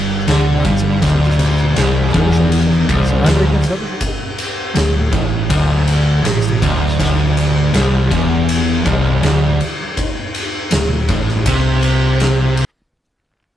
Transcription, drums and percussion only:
0.28 snare loud
0.28 ride medium
0.65 kick loud
0.65 ride medium
1.02 kick loud
1.02 ride medium
1.39 ride medium
1.76 snare loud
1.76 ride medium
2.14 kick loud
2.14 ride medium
2.34 snare soft
2.52 ride medium
2.89 kick loud
2.89 ride medium
3.26 snare loud
3.26 ride medium
3.63 ride medium
4.01 kick medium
4.01 ride medium
4.39 ride medium
4.76 snare loud
4.76 ride loud
5.13 kick loud
5.13 ride medium
5.50 kick loud
5.50 ride loud
5.88 ride medium
6.25 snare loud
6.25 ride medium
6.62 kick loud
6.62 ride medium
7.00 kick medium
7.00 ride medium
7.37 ride medium
7.74 snare loud
7.74 ride medium
8.11 kick loud
8.11 ride medium
8.49 ride loud
8.86 kick loud
8.86 ride medium
9.23 snare loud
9.23 ride medium
9.61 ride medium
9.97 kick medium
9.97 ride medium
10.35 ride medium
10.71 snare loud
10.71 ride loud
11.09 kick medium
11.09 ride medium
11.29 snare soft
11.46 kick loud
11.46 ride loud
11.83 ride medium
12.20 snare medium
12.20 ride medium
12.57 ride medium

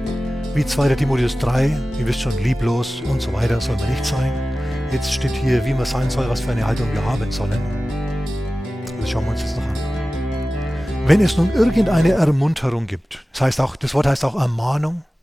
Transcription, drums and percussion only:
0.06 tambourine soft
0.44 tambourine medium
0.81 tambourine medium
1.19 tambourine soft
1.56 tambourine soft
1.94 tambourine soft
2.30 tambourine medium
2.69 tambourine soft
3.05 tambourine soft
3.42 tambourine medium
3.79 tambourine medium
4.16 tambourine soft
4.92 tambourine soft
5.28 tambourine medium
6.03 tambourine soft
6.39 tambourine medium
6.76 tambourine medium
7.14 tambourine soft
7.52 tambourine soft
7.90 tambourine soft
8.27 tambourine medium
8.65 tambourine soft
9.01 tambourine soft
9.38 tambourine soft
9.75 tambourine medium
10.13 tambourine soft
10.51 tambourine soft
10.88 tambourine soft
11.25 tambourine medium
11.63 tambourine soft
11.99 tambourine soft

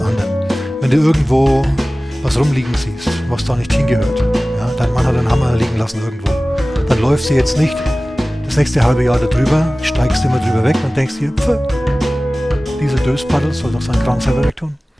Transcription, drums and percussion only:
0.04 snare soft
0.18 closed hi-hat medium
0.49 snare loud
0.49 closed hi-hat medium
0.82 closed hi-hat medium
1.14 kick loud
1.14 closed hi-hat medium
1.46 kick medium
1.46 closed hi-hat medium
1.64 kick loud
1.78 snare loud
1.78 closed hi-hat medium
2.11 closed hi-hat medium
2.28 kick medium
2.43 closed hi-hat medium
2.60 snare soft
2.74 kick medium
2.74 closed hi-hat medium
3.06 snare loud
3.06 closed hi-hat medium
3.38 closed hi-hat medium
3.70 kick medium
3.70 closed hi-hat medium
4.02 kick medium
4.02 closed hi-hat medium
4.20 kick medium
4.34 snare loud
4.34 closed hi-hat medium
4.67 closed hi-hat medium
4.83 kick medium
4.98 kick medium
4.98 closed hi-hat medium
5.16 snare soft
5.30 kick medium
5.30 closed hi-hat medium
5.61 snare loud
5.61 closed hi-hat medium
5.94 closed hi-hat medium
6.26 kick loud
6.26 closed hi-hat medium
6.58 kick medium
6.58 closed hi-hat medium
6.76 kick medium
6.90 snare loud
6.90 closed hi-hat medium
7.23 closed hi-hat medium
7.40 kick medium
7.55 closed hi-hat medium
7.73 snare soft
7.86 kick medium
7.86 closed hi-hat medium
8.18 snare loud
8.18 closed hi-hat medium
8.49 closed hi-hat medium
8.82 kick loud
8.82 closed hi-hat medium
9.14 kick medium
9.14 closed hi-hat medium
9.31 kick medium
9.46 snare loud
9.46 closed hi-hat medium
9.78 closed hi-hat medium
9.95 kick medium
10.10 kick loud
10.10 closed hi-hat medium
10.28 snare soft
10.42 closed hi-hat medium
10.74 snare loud
10.74 closed hi-hat medium
11.06 closed hi-hat medium
11.38 kick loud
11.38 closed hi-hat medium
11.69 kick medium
11.69 closed hi-hat medium
11.87 kick medium
12.00 snare loud
12.00 closed hi-hat loud
12.34 closed hi-hat medium
12.51 kick medium
12.66 closed hi-hat medium
12.97 kick medium
12.97 closed hi-hat medium
13.29 snare loud
13.29 closed hi-hat medium
13.61 closed hi-hat medium
13.93 kick loud
13.93 closed hi-hat medium
14.26 kick medium
14.26 closed hi-hat medium
14.43 kick medium

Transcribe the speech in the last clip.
anderen. Wenn du irgendwo was rumliegen siehst, was da nicht hingehört, ja, dein Mann hat einen Hammer liegen lassen irgendwo, dann läufst du jetzt nicht das nächste halbe Jahr darüber, steigst immer drüber weg und denkst dir, pf, dieser Döspaddel soll doch seinen Kram selber wegtun.